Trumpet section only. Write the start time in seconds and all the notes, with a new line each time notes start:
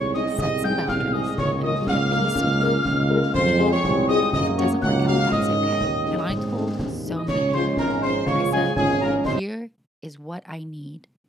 Already playing: C#5
0.14 D#5
0.39 D#5
0.64 G5
0.89 F5
1.13 D#5
1.38 C#5
1.62 D#5
1.87 F5
3.34 C5
3.71 C#5
4.08 D#5
4.33 D#5
4.58 C#5
4.83 F#5
5.07 F5
5.31 D#5
7.17 D#5
7.29 C#5
7.54 C5
7.77 A#4
8.02 C5
8.26 C#5
8.52 G#4
8.77 G#4
9.02 A#4
9.26 C5